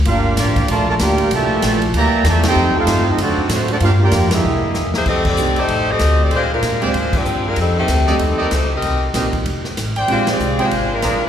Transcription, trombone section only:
X:1
M:4/4
L:1/8
Q:"Swing" 1/4=191
K:Cmix
V:1 name="Trombone section"
[B,DF]2 [F,B,D]2 A, A, [B,DG]2 | [B,,E,A,]3 z [E,G,B,]2 [B,,E,A,] [C_EG]- | [C_EG] [A,CF]2 [A,CE] [^F,A,D]2 [F,A,C] [F,A,D] | [B,DF] [B,DG]2 [_A,B,E]4 z |
[K:Bb] z8 | z8 | z8 | z8 |
z8 |]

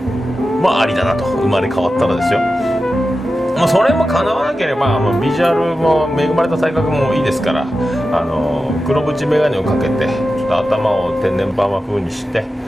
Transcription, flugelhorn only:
X:1
M:3/4
L:1/16
Q:"Swing" 1/4=188
K:Am
V:1 name="Flugelhorn"
z4 A4 d4- | d2 c2 G2 A2 z2 c2- | c2 f6 e2 B2 | c2 z2 c4 e4- |
e2 d2 B2 d2 z2 ^G2 | G2 F2 A2 G2 ^G2 z2 | F2 A6 z4 | A2 c6 z4 |
B2 d6 z4 | z2 ^d2 =d2 B4- B z | c12- | c12 |]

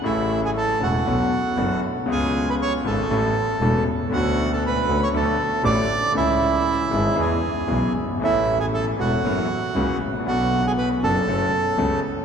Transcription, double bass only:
X:1
M:4/4
L:1/8
Q:1/4=118
K:A
V:1 name="Double bass" clef=bass
A,,,3 E,,, B,,, z F,,, z | C,,3 G,,, A,,, z E,,, z | D,,3 D,, D,, z A,,, z | C,,3 G,,, E,, z B,,, =G,,, |
A,,,3 E,,, F,,, z C,, A,,, | B,,,3 F,,, F,,, z C,, z |]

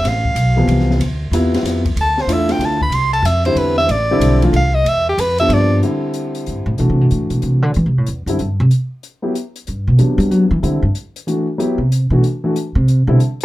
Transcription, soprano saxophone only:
X:1
M:3/4
L:1/16
Q:"Swing" 1/4=187
K:Am
V:1 name="Soprano saxophone"
f12 | z12 | a2 c2 e2 g2 a2 b2 | c'2 a2 e2 c2 B2 e2 |
d6 z2 f2 _e2 | e2 G2 B2 e2 d3 z | [K:Ador] z12 | z12 |
z12 | z12 | z12 | z12 |
z12 | z12 |]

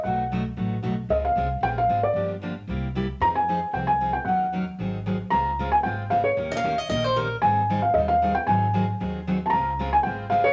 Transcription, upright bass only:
X:1
M:4/4
L:1/8
Q:"Swing" 1/4=228
K:Dblyd
V:1 name="Upright bass" clef=bass
=B,,,4 =A,,,2 B,,,2 | D,,2 C,,2 B,,,2 A,,,2 | G,,,4 C,,4 | F,,4 C,,4 |
E,,4 A,,,4 | D,,4 A,,,4 | E,,4 B,,,4 | A,,,4 E,,4 |
A,,,4 E,,4 | D,,4 A,,,4 |]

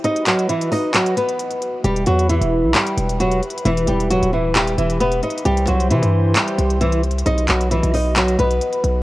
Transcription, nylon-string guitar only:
X:1
M:4/4
L:1/8
Q:1/4=133
K:Em
V:1 name="Nylon-string guitar"
[^D^d] [F,F] [E,E] [Dd] [F,F] [B,B]3 | [G,G] [F,F] [E,E]2 [G,G]2 [F,F] z | [E,E] [G,G] [F,F] [E,E] [G,G] [E,E] [B,B] [^D^d] | [G,G] [F,F] [E,E]2 [G,G]2 [E,E] z |
[^D^d] [F,F] [E,E] [Dd] [F,F] [B,B]3 |]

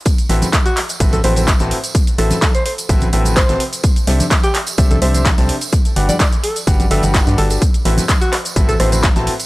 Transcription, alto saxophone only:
X:1
M:4/4
L:1/16
Q:"Swing 16ths" 1/4=127
K:Ador
V:1 name="Alto saxophone"
z4 z F z3 A c c z4 | z2 A3 c c z4 z c2 z2 | z4 z G z3 A c c z4 | z3 d d z A z3 A z3 A A |
z4 z F z3 A c c z4 |]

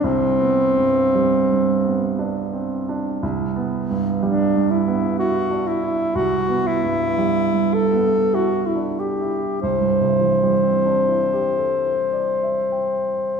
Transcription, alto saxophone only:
X:1
M:3/4
L:1/16
Q:1/4=56
K:Clyd
V:1 name="Alto saxophone"
C8 z4 | z4 D2 E2 F2 E2 | F2 E4 A2 F E G2 | c12 |]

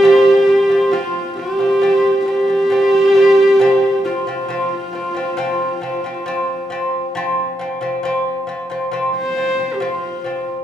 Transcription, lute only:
X:1
M:4/4
L:1/16
Q:1/4=68
K:none
V:1 name="Lute" clef=bass
[F,C]2 [F,C] [F,C] [F,C]2 [F,C] [F,C] [F,C]2 [F,C] [F,C] [F,C]2 [F,C]2 | [F,C]2 [F,C] [F,C] [F,C]2 [F,C] [F,C] [F,C]2 [F,C] [F,C] [F,C]2 [F,C]2 | [F,C]2 [F,C] [F,C] [F,C]2 [F,C] [F,C] [F,C]2 [F,C] [F,C] [F,C]2 [F,C]2 |]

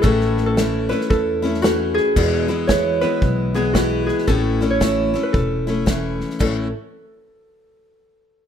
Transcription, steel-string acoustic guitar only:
X:1
M:4/4
L:1/8
Q:"Swing" 1/4=113
K:A
V:1 name="Steel-string acoustic guitar"
[A,,E,A,CE]2 [E,A,CE] [A,CE]2 [A,CE] [E,A,CE]2 | [E,,B,,E,G,B,E] [E,G,B,E] [E,G,B,E] [E,G,B,E]2 [E,G,B,E] [E,G,B,E]2 | [A,,E,A,CE] [A,CE] [E,A,CE] [A,CE]2 [A,CE] [E,A,CE]2 | [A,,E,A,CE] z6 z |]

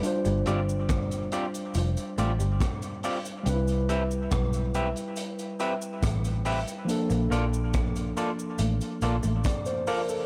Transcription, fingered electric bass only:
X:1
M:4/4
L:1/16
Q:1/4=70
K:C
V:1 name="Fingered electric bass" clef=bass
z G,,, G,,,4 z2 F,,, z A,,, G,,, z4 | C,,4 B,,,3 z4 z A,,,3 z | z _B,,, B,,,4 z2 A,,, z B,,, A,,, z4 |]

